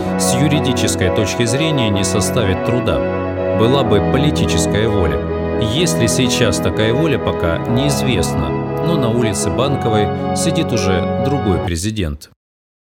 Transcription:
<<
  \new Staff \with { instrumentName = "Violin section" } { \time 4/4 \key fis \mixolydian \tempo 4 = 62 <b' e''>8 <b' e''>8 <b' e''>8 <b' e''>8 <b' e''>8 <b' e''>8 <b' e''>8 <b' e''>8 | <b' dis''>8 <b' dis''>8 <b' dis''>8 <b' dis''>8 <b' dis''>8 <b' dis''>8 <b' dis''>8 <b' dis''>8 | <b' e''>8 <b' e''>8 <b' e''>8 <b' e''>8 <cis'' fis''>8 <cis'' fis''>8 <cis'' fis''>8 <cis'' fis''>8 | }
  \new Staff \with { instrumentName = "Grand piano" } { \time 4/4 \key fis \mixolydian fis,16 cis16 b16 e'16 cis''16 b'16 cis''16 e'16 fis,16 cis16 b16 e'16 cis''16 b'16 cis''16 e'16 | e,16 b,16 b16 dis'16 gis'16 b'16 gis'16 dis'16 e,16 b,16 b16 dis'16 gis'16 b'16 gis'16 dis'16 | cis,16 gis,16 b16 e'16 gis'16 b'16 gis'16 e'16 fis,16 cis16 cis'16 fis'16 gis'16 cis''16 gis'16 fis'16 | }
  \new Staff \with { instrumentName = "Viola section" } { \time 4/4 \key fis \mixolydian <cis' fis'>8 <cis' fis'>8 <cis' fis'>8 <cis' fis'>8 <cis' fis'>8 <cis' fis'>8 <cis' fis'>8 <cis' fis'>8 | <gis gis'>8 <gis gis'>8 <gis gis'>8 <gis gis'>8 <gis gis'>8 <gis gis'>8 <gis gis'>8 <gis gis'>8 | <gis gis'>8 <gis gis'>8 <gis gis'>8 <gis gis'>8 <gis gis'>8 <gis gis'>8 <gis gis'>8 <gis gis'>8 | }
  \new Staff \with { instrumentName = "Harp" } { \time 4/4 \key fis \mixolydian <fis, b e' cis''>1 | <e, b dis' gis'>1 | <cis b e' gis'>2 <fis, cis' fis' gis'>2 | }
  \new Staff \with { instrumentName = "Cello section" } { \clef bass \time 4/4 \key fis \mixolydian fis,4 fis,4 fis,4 fis,4 | e,4 e,4 e,4 e,4 | cis,4 cis,4 fis,4 fis,4 | }
>>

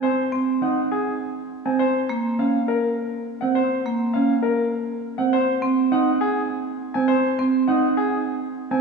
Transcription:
<<
  \new Staff \with { instrumentName = "Grand piano" } { \time 3/4 \key aes \mixolydian \tempo 4 = 102 c''16 r8. ges''16 r16 aes'16 r4 aes''16 | c''16 r8. f''16 r16 bes'16 r4 ges''16 | c''16 r8. f''16 r16 bes'16 r4 ges''16 | c''16 r8. ges''16 r16 aes'16 r4 aes''16 |
c''16 r8. ges''16 r16 aes'16 r4 aes''16 | }
  \new Staff \with { instrumentName = "Clean electric guitar" } { \time 3/4 \key aes \mixolydian r4 ees'16 r4. c'16 | r4 des'16 r4. c'16 | r4 des'16 r4. c'16 | r4 ees'16 r4. c'16 |
r4 ees'16 r4. c'16 | }
  \new Staff \with { instrumentName = "Marimba" } { \time 3/4 \key aes \mixolydian r8 c'16 r2 r16 | r8 bes16 r2 r16 | r8 bes16 r2 r16 | r8 c'16 r2 r16 |
r8 c'16 r2 r16 | }
>>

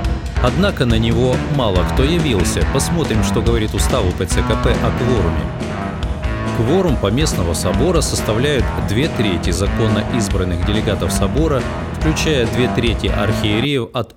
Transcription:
<<
  \new Staff \with { instrumentName = "Steel-string acoustic guitar" } { \clef bass \time 4/4 \key e \major \tempo 4 = 140 r1 | r1 | r1 | <e, b, e gis b gis'>8 <e gis b gis'>8 <e, b, e gis b gis'>8 <e gis b gis'>8 <e gis b gis'>4 <e, b, e gis b gis'>8 <e gis b gis'>8 |
<e, b, e gis b gis'>8 <e gis b gis'>8 <e, b, e gis b gis'>8 <e gis b gis'>8 <e gis b gis'>4 <e, b, e gis b gis'>8 <e gis b gis'>8 | <e, b, e gis b gis'>8 <e gis b gis'>8 <e, b, e gis b gis'>8 <e gis b gis'>8 <e gis b gis'>4 <e, b, e gis b gis'>8 <e gis b gis'>8 | <e, b, e gis b gis'>8 <e gis b gis'>8 <e, b, e gis b gis'>8 <e gis b gis'>8 <e gis b gis'>4 <e, b, e gis b gis'>8 <e gis b gis'>8 | <e, b, e gis b gis'>8 <e gis b gis'>8 <e, b, e gis b gis'>8 <e gis b gis'>8 <e gis b gis'>4 <e, b, e gis b gis'>8 <e gis b gis'>8 | }
  \new Staff \with { instrumentName = "Overdriven electric guitar" } { \clef bass \time 4/4 \key e \major e,16 r8 e,16 e,8 r8 e,16 e,16 e,16 e,16 d16 e,8 r16 | e,8 d16 e,16 e,8 a,16 e,16 e,8. e,8 g,8 e,16~ | e,16 r8 e,16 e,8 r8 b,8. g,16 e,8 a,8 | e,8 e,16 e,16 e,16 g,8 e,8 r16 a,8. e,16 g,16 r16 |
r8. e,16 e,16 e,8 g,8 e,8 e,16 e,8 e,16 e,16 | e,8 e,16 e,16 e,16 g,8 e,8 r16 a,8. e,16 g,16 r16 | r8. e,16 e,16 e,8 g,8 e,8 e,16 e,8 e,16 e,16 | e,8 e,16 e,16 e,16 g,8 e,8 r16 a,8. e,16 g,16 r16 | }
  \new Staff \with { instrumentName = "Overdriven electric guitar" } { \clef bass \time 4/4 \key e \major e,16 r8 e,16 e,8 r8 e,16 e,16 e,16 e,16 d16 e,8 r16 | e,8 d16 e,16 e,8 a,16 e,16 e,8. e,8 g,8 e,16~ | e,16 r8 e,16 e,8 r8 b,8. g,16 e,8 a,8 | e,8 e,16 e,16 e,16 g,8 e,8 r16 a,8. e,16 g,16 r16 |
r8. e,16 e,16 e,8 g,8 e,8 e,16 e,8 e,16 e,16 | e,8 e,16 e,16 e,16 g,8 e,8 r16 a,8. e,16 g,16 r16 | r8. e,16 e,16 e,8 g,8 e,8 e,16 e,8 e,16 e,16 | e,8 e,16 e,16 e,16 g,8 e,8 r16 a,8. e,16 g,16 r16 | }
  \new Staff \with { instrumentName = "Picked electric bass" } { \clef bass \time 4/4 \key e \major e,,16 r8 e,,16 e,,8 r8 e,,16 e,,16 e,,16 e,,16 d,16 e,,8 r16 | e,,8 d,16 e,,16 e,,8 a,,16 e,,16 e,,8. e,,8 g,,8 e,,16~ | e,,16 r8 e,,16 e,,8 r8 b,,8. g,,16 e,,8 a,,8 | e,,8 e,,16 e,,16 e,,16 g,,8 e,,8 r16 a,,8. e,,16 g,,16 r16 |
r8. e,,16 e,,16 e,,8 g,,8 e,,8 e,,16 e,,8 e,,16 e,,16 | e,,8 e,,16 e,,16 e,,16 g,,8 e,,8 r16 a,,8. e,,16 g,,16 r16 | r8. e,,16 e,,16 e,,8 g,,8 e,,8 e,,16 e,,8 e,,16 e,,16 | e,,8 e,,16 e,,16 e,,16 g,,8 e,,8 r16 a,,8. e,,16 g,,16 r16 | }
  \new DrumStaff \with { instrumentName = "Drums" } \drummode { \time 4/4 <bd cymr>8 cymr16 bd16 <cymr sn>8 cymr8 <bd cymr>8 cymr16 sn16 <cymr sn>8 cymr8 | <bd cymr>8 <bd cymr>8 <cymr sn>8 <bd cymr>8 <bd cymr>8 cymr8 <cymr sn>16 bd16 cymr8 | <bd cymr>8 cymr16 bd16 <cymr sn>8 cymr8 <bd cymr>8 cymr16 <bd sn>16 <cymr sn>8 sn16 sn16 | <hho bd>8 hho8 <hho sn>8 hho8 <hho bd>8 <hho bd>8 <hho sn>8 hho8 |
<hho bd>8 hho16 bd16 <hho sn>8 hho8 <hho bd>8 <hho bd>8 <hho sn>8 hho16 sn16 | <hho bd>8 hho8 <hho sn>8 <hho sn>8 <hho bd>8 <hho bd>8 <hho sn>8 hho16 sn16 | <hho bd>8 hho16 bd16 <hho sn>8 hho8 <hho bd>8 <hho bd>8 <hho sn>8 hho8 | <hho bd>8 hho8 <hho sn>8 <hho sn>8 <hho bd>8 <hho bd>8 <hho sn>8 hho8 | }
>>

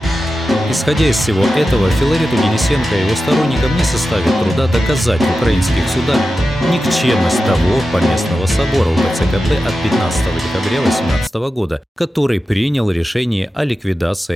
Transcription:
<<
  \new Staff \with { instrumentName = "Distorted electric guitar" } { \clef bass \time 4/4 \key e \major \tempo 4 = 128 <e, e>4 <gis, gis>8 e,8 <a, a>8 e,8 <e, e>8 <fis, fis>8 | <e, e>4 <fis, fis>8 <e, e>2 <b, b>8 | <e, e>4 <gis, gis>8 e,8 <a, a>8 e,8 <e, e>8 <fis, fis>8 | <e, e>4 <fis, fis>8 <d d'>4 <e, e>8 <a, a>8 <gis, gis>8 |
<e, e>4 <gis, gis>8 e,8 <a, a>8 e,8 <e, e>8 <fis, fis>8 | <e, e>4 <fis, fis>8 <e, e>2 <b, b>8 | }
  \new DrumStaff \with { instrumentName = "Drums" } \drummode { \time 4/4 <cymc bd>8 cymr8 <cymr sn>8 cymr8 <bd cymr>8 cymr8 <cymr sn>8 <bd cymr>8 | <bd cymr>8 cymr8 <cymr sn>8 <bd cymr>8 cymr8 cymr8 <cymr sn>8 <bd cymr>8 | <bd cymr>8 cymr8 <cymr sn>8 cymr8 <bd cymr>8 cymr8 <cymr sn>8 <bd cymr>8 | <bd cymr>16 sn16 cymr8 <cymr sn>8 <bd cymr>8 sn8 sn8 sn16 sn16 sn16 sn16 |
<bd cymr>8 cymr8 <cymr sn>16 sn16 cymr8 <bd cymr>8 cymr8 <cymr sn>8 <bd cymr>8 | <bd cymr>8 cymr8 <cymr sn>8 <bd cymr>8 cymr8 cymr8 <cymr sn>8 <bd cymr>8 | }
>>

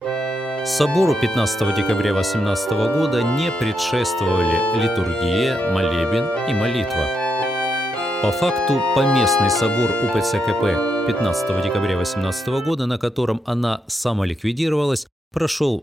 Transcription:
<<
  \new Staff \with { instrumentName = "Violin" } { \time 3/4 \key c \mixolydian \tempo 4 = 114 e''4 g''8 a''8 g''4 | g''8 f''8 e''8 d''8 d''4 | f''4 a''8 bes''8 a''4 | g''8 f''8 e''8 d''8 d''4 |
e''4 g''8 a''8 g''4 | f''4 aes''8 bes''8 aes''4 | f''4 a''8 bes''8 d''4 | d''4 c''4. r8 | }
  \new Staff \with { instrumentName = "Cor anglais" } { \time 3/4 \key c \mixolydian g'4 g'4 g'8 a'8 | bes'2 bes'4 | a'4 a'4 a'4 | bes'2 bes'4 |
g'4 g'4 g'4 | aes'4 aes'4 aes'4 | f'2 f'4 | e'4 e'4 g'8 a'8 | }
  \new Staff \with { instrumentName = "Lute" } { \time 3/4 \key c \mixolydian <c' g' c''>2 <c' g' c''>4 | <d' g' bes'>2 <d' g' bes'>4 | <f' a' c''>2 <f' a' c''>4 | <f' bes' d''>2 <f' bes' d''>4 |
<c' g' c''>2 <c' g' c''>4 | <c' aes' c''>2 <c' aes' c''>4 | <d' f' bes'>2 <d' f' bes'>4 | <c' e' g'>4 <c' e' g'>2 | }
  \new Staff \with { instrumentName = "Lute" } { \clef bass \time 3/4 \key c \mixolydian c2 a,4 | g,2. | f,2 a,4 | bes,2. |
c2. | f2. | bes,2. | c2~ c8 r8 | }
  \new Staff \with { instrumentName = "Bassoon" } { \clef bass \time 3/4 \key c \mixolydian c2 a,4 | g,2. | f,2 a,4 | bes,2. |
c2. | f2. | bes,2. | c2~ c8 r8 | }
>>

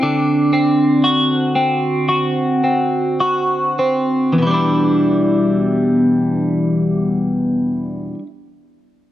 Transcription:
\new Staff \with { instrumentName = "Clean electric guitar" } { \time 4/4 \key e \minor \tempo 4 = 51 d8 c'8 fis'8 c'8 fis'8 c'8 fis'8 c'8 | <e, b, e g d' e'>1 | }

